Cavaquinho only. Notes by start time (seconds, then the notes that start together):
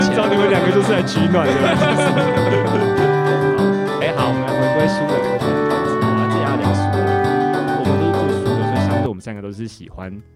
0.08 G4 B4 D5
0.21 D4 G4 B4 D5
0.37 G4 B4 D5
0.54 D4 G4 C5 D5
0.69 G4 C5 D5
0.83 D4 G4 C5 D5
0.96 muted cavaquinho stroke
1.31 G4 C5 D5
1.44 D4 G4 C5 D5
1.58 G4 C5 D5
1.77 D4 A4 D5 F#5
1.91 A4 D5 F#5
2.05 muted cavaquinho stroke
2.20 A4 D5 F#5
2.52 A4 D5 F#5
2.66 D4 A4 D5 F#5
2.79 A4 D5 F#5
2.96 D4 G4 B4 D5
3.12 G4 B4 D5
3.25 D4 G4 B4 D5
3.39 muted cavaquinho stroke
3.72 G4 B4 D5
3.85 D4 G4 B4 D5
4.00 G4 B4 D5
4.17 D#4 G4 C5 D5
4.33 G4 C5 D5
4.48 muted cavaquinho stroke
4.61 G4 C5 D5
4.94 G4 C5 D5
5.07 D#4 G4 C5 D5
5.22 G4 C5 D5
5.39 E4 A4 D5 F#5
5.55 A4 D5 F#5
5.69 E4 A4 D5 F#5
5.84 muted cavaquinho stroke
6.17 A4 D5 F#5
6.30 E4 A4 D5 F#5
6.45 A4 D5 F#5
6.62 D4 A4 B4 G5
6.79 A4 B4 G5
6.93 muted cavaquinho stroke
7.07 A4 B4 G5
7.40 A4 B4 G5
7.53 D4 A4 B4 G5
7.67 A4 B4 G5
7.83 D4 A4 B4 G5
8.00 A4 B4 G5
8.14 D4 A4 B4 G5
8.29 muted cavaquinho stroke
8.62 A4 B4 G5
8.75 D4 A4 B4 G5
8.90 A4 B4 G5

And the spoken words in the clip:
其实找你们两个就是来取暖的啦，其实。好，哎、欸，好，我们来回归书的这个本本质哦。啊，这也要聊书了。我们都是做书的，所以相对我们三个都是喜欢